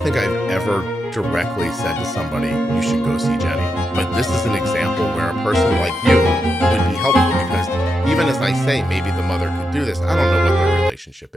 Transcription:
Already playing: viola D#4
0.08 cello A#2, viola F4, violin A#4 C5
0.47 viola C#4, violin A#4
0.58 viola D#4
0.66 viola F4
0.85 viola A#4
1.04 viola G#4
1.23 cello A#2, viola C#4, violin F4 C#5
1.33 violin D#5
1.41 cello A#2, viola C#4, violin F4 F5
1.59 cello A#2, viola C#4, violin F4 A#5
1.78 cello A#2, viola C#4, violin F4 G#5
1.96 cello A#2, viola C#4, violin F4 F#5
2.07 violin F5
2.14 cello A#2, viola C#4, violin F4 D#5
2.31 cello C#3, viola A#3, violin F4 C#5
2.50 cello C#3, viola A#3, violin F4
2.68 cello C#3, viola A#3, violin F4
2.85 cello C#3, viola A#3, violin F4
3.03 cello C#3, viola A#3, violin F4
3.21 cello C#3, viola A#3, violin F4
3.40 cello F2, viola C4, violin F4 C5
3.50 violin C#5
3.57 cello F2, viola C4, violin F4 D#5
3.75 cello F2, viola C4, violin F4 G#5
3.93 cello F2, viola C4, violin F4 F#5
4.10 cello F2, viola C4, violin F4 F5
4.22 violin D#5
4.28 cello F2, viola C4, violin F4 C#5
4.45 cello G#2, viola C4, violin F4 C5
4.63 cello G#2, viola C4, violin F4
4.81 cello G#2, viola C4, violin F4
4.99 cello G#2, viola C4, violin F4
5.17 cello G#2, viola C4, violin F4
5.34 cello G#2, viola C4, violin F4
5.52 cello E2, viola C4, violin A#4 E5
5.63 violin F5
5.70 cello E2, viola G3, violin E4 G5
5.89 violin C6
6.05 cello E2, viola C4, violin A#4 A#5
6.23 cello E2, viola G3, violin E4 G#5
6.41 cello E2, viola A#3, violin G4 G5
6.60 cello F2, viola C4, violin G#4 F5
6.71 violin G5
6.78 cello F2, viola F3, violin C4 G#5
6.96 violin C#6
7.13 cello F2, viola C4, violin G#4 C6
7.31 cello F2, viola F3, violin C4 A#5
7.50 cello F2, viola G#3, violin F4 G#5
7.67 cello F2, viola C4, violin A4 C5
7.79 violin C#5
7.86 violin D#5
8.04 cello A#2, viola C#4, violin A#4 A#5
8.22 violin G#4 G#5
8.40 cello C3, viola C4, violin G4 G5
8.53 violin G5
8.62 violin E5
8.79 cello F2, viola C4, violin G#4 F5
9.93 cello F2, violin C5
10.12 viola F4
10.29 violin G#5
10.48 viola G4
10.66 viola G#4, violin C5

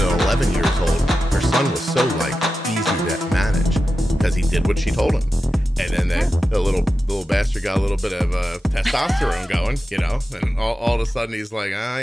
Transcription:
Already playing: synth drone E3 E4
0.10 detuned saw bass E1, synth arpeggio sound E3, closed hi-hat, ride, shaker
0.20 kick, cross-stick, clap, closed hi-hat, ride, shaker
0.32 synth arpeggio sound E3, closed hi-hat, ride
0.43 detuned saw bass E1, synth arpeggio sound E3, open hi-hat, ride, shaker
0.54 detuned saw bass D1, synth arpeggio sound D3, closed hi-hat, ride, shaker
0.65 synth arpeggio sound E3, kick, clap, closed hi-hat, ride, shaker
0.76 synth arpeggio sound E3, closed hi-hat, ride
0.87 detuned saw bass E1, synth arpeggio sound E3, cross-stick, open hi-hat, ride, shaker
0.99 detuned saw bass E1, closed hi-hat, ride, shaker
1.09 synth arpeggio sound E3, kick, clap, closed hi-hat, ride, shaker
1.21 synth arpeggio sound E3, closed hi-hat, ride
1.31 detuned saw bass B1, synth arpeggio sound D3, open hi-hat, ride, shaker
1.43 detuned saw bass B1, synth arpeggio sound E3, closed hi-hat, ride, shaker
1.54 synth arpeggio sound E3, cross-stick, clap, closed hi-hat, ride, shaker
1.65 synth arpeggio sound E3, closed hi-hat, ride
1.76 open hi-hat, ride, shaker
1.88 synth arpeggio sound E3, closed hi-hat, ride, shaker
1.98 synth arpeggio sound E3, clap, closed hi-hat, ride, shaker
2.10 synth arpeggio sound D3, closed hi-hat, ride, shaker
2.20 synth arpeggio sound E3, cross-stick, open hi-hat, ride, shaker
2.32 synth arpeggio sound E3, closed hi-hat, ride, shaker
2.43 synth arpeggio sound E3, clap, closed hi-hat, ride, shaker
2.54 closed hi-hat, ride, shaker
2.65 synth arpeggio sound B3, open hi-hat, ride, shaker
2.76 synth arpeggio sound E4, closed hi-hat, ride, shaker
2.87 synth arpeggio sound E3, cross-stick, clap, closed hi-hat, ride, shaker
2.99 synth arpeggio sound F3, closed hi-hat, ride
3.09 synth arpeggio sound E3, open hi-hat, ride, shaker
3.21 synth arpeggio sound E3, closed hi-hat, ride, shaker
3.32 synth arpeggio sound E3, kick, closed hi-hat, impact
3.43 closed hi-hat
3.54 detuned saw bass E1, synth arpeggio sound E3, open hi-hat
3.65 detuned saw bass E1, synth arpeggio sound E3, closed hi-hat
3.76 synth arpeggio sound D3, kick, closed hi-hat
3.88 synth arpeggio sound E3, closed hi-hat
3.98 detuned saw bass E1, synth arpeggio sound E3, open hi-hat
4.10 detuned saw bass D1, synth arpeggio sound E3, closed hi-hat
4.20 kick, closed hi-hat
4.32 synth arpeggio sound E3, closed hi-hat
4.43 detuned saw bass E1, synth arpeggio sound E3, open hi-hat
4.54 detuned saw bass E1, synth arpeggio sound D3, closed hi-hat
4.65 synth arpeggio sound E3, kick, closed hi-hat
4.76 synth arpeggio sound E3, closed hi-hat
4.87 detuned saw bass B1, synth arpeggio sound E3, open hi-hat
4.99 detuned saw bass B1, closed hi-hat
5.09 kick, closed hi-hat
5.21 closed hi-hat
5.32 detuned saw bass E1, open hi-hat
5.43 detuned saw bass E1, closed hi-hat
5.54 kick, closed hi-hat
5.66 closed hi-hat
5.76 detuned saw bass D1, open hi-hat
5.88 detuned saw bass E1, closed hi-hat
5.98 kick, closed hi-hat
6.10 closed hi-hat
6.21 detuned saw bass E1, open hi-hat
6.32 detuned saw bass E2, closed hi-hat
6.43 kick, closed hi-hat
6.54 closed hi-hat
6.65 detuned saw bass E1, open hi-hat
6.77 detuned saw bass E1, closed hi-hat
6.87 kick, closed hi-hat
6.99 closed hi-hat
7.10 open hi-hat
7.21 closed hi-hat
7.32 kick, closed hi-hat
7.43 closed hi-hat
7.54 open hi-hat
7.66 closed hi-hat
7.76 kick, closed hi-hat
7.88 closed hi-hat
7.98 open hi-hat
8.10 closed hi-hat
8.21 kick, closed hi-hat
8.32 closed hi-hat
8.43 open hi-hat
8.54 closed hi-hat
8.65 kick, closed hi-hat
8.77 closed hi-hat
8.87 open hi-hat
8.99 closed hi-hat
9.09 kick, closed hi-hat
9.21 closed hi-hat
9.32 open hi-hat
9.43 closed hi-hat
9.54 kick, closed hi-hat
9.65 closed hi-hat
9.76 open hi-hat
9.88 closed hi-hat
9.98 kick, closed hi-hat
10.10 closed hi-hat
10.20 open hi-hat
10.32 closed hi-hat
10.43 kick
10.87 kick

